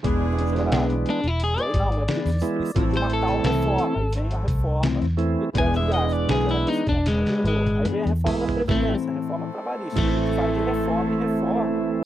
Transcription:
<<
  \new Staff \with { instrumentName = "Clean electric guitar" } { \time 4/4 \key a \minor \tempo 4 = 82 r4. d'16 e'16 gis'16 d''4.~ d''16~ | d''16 c''16 a'8 a'4 r2 | gis''16 e''16 dis''16 d''16 gis'16 e'16 dis'16 d'16 gis8 gis8 r4 | a16 r4 r16 a2~ a8 | }
  \new Staff \with { instrumentName = "Horn section" } { \time 4/4 \key a \minor <gis d' e' gis'>4 r4 <gis d' e' gis'>4 r4 | <a c' e' a'>4 r4 <a c' e' a'>4 r4 | <gis d' e' gis'>4 r4 <b d' e' b'>4 r4 | <a c' e' a'>1 | }
  \new Staff \with { instrumentName = "Clean electric guitar" } { \time 4/4 \key a \minor <e b d' gis'>8 r8 <e b d' gis'>8 <b d' gis'>8 r4 <e b d' gis'>8 r8 | <a, e c' e'>8 r8 <a, e c' e'>8 <e c' e'>8 r4 <a, e c' e'>8 r8 | <e b d' gis'>8 r8 <e b d' gis'>8 <b d' gis'>8 r4 <e b d' gis'>8 r8 | <a, e c' e'>8 r4 <a, e c' e'>2~ <a, e c' e'>8 | }
  \new Staff \with { instrumentName = "Tonewheel organ" } { \time 4/4 \key a \minor <e gis b d'>4. r2 <e gis b e'>8 | <e a c' e'>4. r2 <e a c' e'>8 | <e gis b d'>4. r2 <e gis b e'>8 | <e a c' e'>8 r4 <e a c' e'>2~ <e a c' e'>8 | }
  \new Staff \with { instrumentName = "Fingered electric bass" } { \clef bass \time 4/4 \key a \minor e,,4 b,,8 r16 e,,8 r16 gis,,8 r16 e,16 r8 | a,,4 c,8 r16 gis,,8. c,8. e,8 r16 | e,,4 b,,8 r16 e,,8 r16 gis,,8 r16 e,16 r8 | a,,16 r4 r16 a,,2~ a,,8 | }
  \new DrumStaff \with { instrumentName = "Drums" } \drummode { \time 4/4 <hh bd>8 hh16 <hh sn>16 <hh sn>16 hh16 hh16 hh16 hh16 hh16 <hh bd>16 hh16 <hh sn>16 <hh sn>16 hh8 | <hh bd>16 hh16 hh16 <hh sn>16 <hh sn>16 hh16 hh8 hh16 hh16 <hh bd>8 <hh sn>16 <hh sn>16 hh8 | <hh bd>8 hh16 hh16 <hh sn>16 hh16 hh16 <hh bd>16 <hh sn>16 <hh sn>16 hh16 <hh tommh>16 <hh toml>16 hh16 <hho tomfh>16 tomfh16 | <bd sn>4 r8 <cymc bd>8 r4 r4 | }
>>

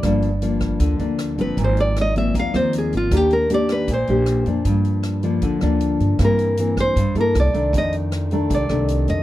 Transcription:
<<
  \new Staff \with { instrumentName = "Nylon-string guitar" } { \time 4/4 \key g \phrygian \tempo 4 = 156 r2. r8 ces''8 | c''8 d''8 ees''8 fes''8 f''8 c''8 aes'8 f'8 | g'8 bes'8 d''8 ces''8 c''2 | r1 |
bes'4. c''4 bes'8 d''4 | ees''8 r4. d''4. ees''8 | }
  \new Staff \with { instrumentName = "Nylon-string guitar" } { \time 4/4 \key g \phrygian << { <f bes d'>8 r8 <f bes d'>4. <f bes d'>4 <f bes c'>8~ | <f bes c'>4. <f bes c'>4 <f bes c'>4. | <bes d' g'>4 <bes d' g'>4 r8 <bes d' g'>4 <f bes d'>8~ | <f bes d'>4. <f bes d'>4 <f bes d'>4. |
<e bes c'>4 <e bes c'>4 r8 <bes e' a'>4 <ees a d'>8~ | <ees a d'>4. <ees a d'>4 <ees a d'>4. | } \\ { g,2 d2 | aes,2 ees2 | ees2 bes,2 | g,2 d2 |
g,2 g,4 r4 | f,2 c2 | } >> }
  \new Staff \with { instrumentName = "Upright bass" } { \clef bass \time 4/4 \key g \phrygian g,,2 d,8 d,4 g,,8 | aes,,2 ees,8 ees,4 aes,,8 | ees,2 bes,,8 bes,,4 f,8 | g,2 d,8 d,4 g,8 |
g,2 g,8 g,8 c,8 c,8 | f,2 c,8 c,4 f,8 | }
  \new DrumStaff \with { instrumentName = "Drums" } \drummode { \time 4/4 <hh bd ss>8 hh8 hh8 <hh bd ss>8 <hh bd>8 hh8 <hh ss>8 hh8 | <hh bd>8 hh8 <hh ss>8 hh8 <hh bd>8 <hh ss>8 hh8 hh8 | <hh bd ss>8 hh8 hh8 <hh ss>8 <hh bd>8 hh8 <hh ss>8 hh8 | <hh bd>8 hh8 <hh ss>8 hh8 <hh bd>8 <hh ss>8 hh8 hh8 |
<hh bd ss>8 hh8 hh8 <hh bd ss>8 <hh bd>8 hh8 <hh ss>8 hh8 | <hh bd>8 hh8 <hh ss>8 hh8 <hh bd>8 <hh ss>8 hh8 hh8 | }
>>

